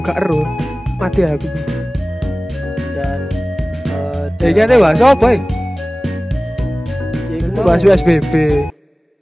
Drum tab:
HH |x-x-x-x-xxx-x-x-|x-x-x-x-x-x-x-x-|x-x-x-x-x-x-x-x-|x-x-x-x-x-xxx-x-|
SD |----o------oo---|--o-o------oo---|--o-o-------o---|--o-o--o----o---|
BD |------o-o-----o-|o-----o-o-o-----|o-----o-o-----o-|o-----o-o-o---o-|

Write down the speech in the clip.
gak ero. Mati HP ku. Dan eh Ya iki ane awal bahas apa ini- ya? Ya iku mau. bahas PSBB.